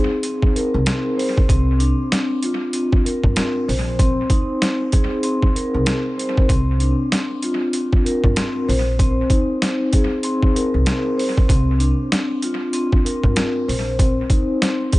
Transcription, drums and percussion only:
0.23 closed hi-hat medium
0.42 kick medium
0.56 closed hi-hat medium
0.86 snare loud
0.86 closed hi-hat medium
1.19 open hi-hat medium
1.37 kick loud
1.49 kick loud
1.49 closed hi-hat loud
1.80 closed hi-hat medium
2.12 snare loud
2.12 closed hi-hat medium
2.43 closed hi-hat medium
2.73 closed hi-hat medium
2.92 kick medium
3.06 closed hi-hat medium
3.24 kick loud
3.36 snare loud
3.36 closed hi-hat loud
3.69 open hi-hat medium
3.99 kick loud
3.99 closed hi-hat loud
4.30 kick loud
4.30 closed hi-hat medium
4.62 snare loud
4.62 closed hi-hat medium
4.92 kick loud
4.92 closed hi-hat medium
5.23 closed hi-hat medium
5.43 kick medium
5.56 closed hi-hat medium
5.86 snare loud
5.86 closed hi-hat medium
6.19 closed hi-hat medium
6.37 kick loud
6.49 kick loud
6.49 closed hi-hat loud
6.80 closed hi-hat medium
7.12 snare loud
7.12 closed hi-hat medium
7.42 closed hi-hat medium
7.73 closed hi-hat medium
7.93 kick medium
8.06 closed hi-hat medium
8.24 kick loud
8.36 snare loud
8.36 closed hi-hat loud
8.69 open hi-hat medium
8.99 kick loud
8.99 closed hi-hat loud
9.30 kick medium
9.30 closed hi-hat medium
9.62 snare loud
9.62 closed hi-hat medium
9.93 kick medium
9.93 closed hi-hat medium
10.23 closed hi-hat medium
10.43 kick medium
10.56 closed hi-hat medium
10.86 snare loud
10.86 closed hi-hat medium
11.19 open hi-hat medium
11.37 kick loud
11.49 kick loud
11.49 closed hi-hat loud
11.80 closed hi-hat medium
12.12 snare loud
12.12 closed hi-hat medium
12.42 closed hi-hat medium
12.73 closed hi-hat medium
12.92 kick medium
13.06 closed hi-hat medium
13.24 kick loud
13.36 snare loud
13.36 closed hi-hat medium
13.69 open hi-hat medium
13.99 kick loud
13.99 closed hi-hat loud
14.30 kick medium
14.30 closed hi-hat medium
14.62 snare loud
14.62 closed hi-hat medium
14.92 kick loud
14.92 closed hi-hat medium

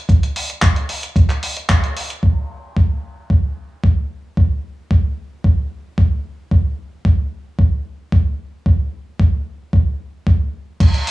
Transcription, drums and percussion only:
0.09 kick loud
0.09 closed hi-hat medium
0.23 closed hi-hat soft
0.36 open hi-hat loud
0.50 closed hi-hat soft
0.62 kick loud
0.62 clap loud
0.62 closed hi-hat medium
0.76 closed hi-hat soft
0.89 open hi-hat medium
1.03 closed hi-hat soft
1.16 kick loud
1.16 closed hi-hat medium
1.30 clap soft
1.30 closed hi-hat soft
1.43 open hi-hat loud
1.57 closed hi-hat soft
1.69 kick loud
1.69 clap loud
1.69 closed hi-hat medium
1.84 closed hi-hat soft
1.97 open hi-hat medium
2.10 closed hi-hat soft
2.23 kick loud
2.23 crash medium
2.77 kick loud
3.30 kick loud
3.84 kick loud
4.37 kick loud
4.91 kick loud
5.44 kick loud
5.98 kick loud
6.51 kick loud
7.05 kick loud
7.59 kick loud
8.12 kick loud
8.66 kick loud
9.20 kick loud
9.73 kick loud
10.27 kick loud
10.80 kick loud
10.80 closed hi-hat medium
10.80 crash loud
10.94 closed hi-hat soft
11.07 open hi-hat loud

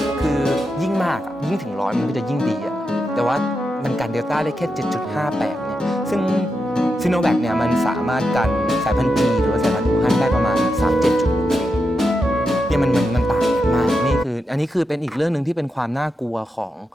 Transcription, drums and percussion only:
0.21 kick soft
0.21 snare soft
0.46 snare medium
0.56 snare medium
8.44 kick medium
8.69 snare medium
8.92 kick medium
9.16 snare medium
9.39 kick medium
9.63 snare medium
9.85 kick medium
10.09 snare medium
10.32 kick medium
10.56 snare medium
10.78 kick medium
10.78 snare soft
11.03 snare medium
11.26 kick medium
11.51 snare medium
11.74 kick soft
11.98 snare medium
12.22 kick medium
12.47 snare medium
12.70 kick soft
12.94 snare medium
13.17 kick medium
13.42 snare medium
13.64 kick medium
13.89 snare medium
14.11 kick medium

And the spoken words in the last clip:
คือยิ่งมากยิ่งถึงร้อยมันก็จะยิ่งดีอะแต่ว่ามันกันเดลต้าได้แค่ 7.58 เนี่ย ซึ่งซีโนแวคเนี่ยมันสามารถกันสายพันธุ์จีหรือว่าสายพันธุ์อู่ฮั่นได้ประมาณ 37.14เนี่ยมันมันมันต่างกันมาก นี่คือ อันนี้คือเป็นอีกเรื่องหนึ่งที่เป็นความน่ากลัวของ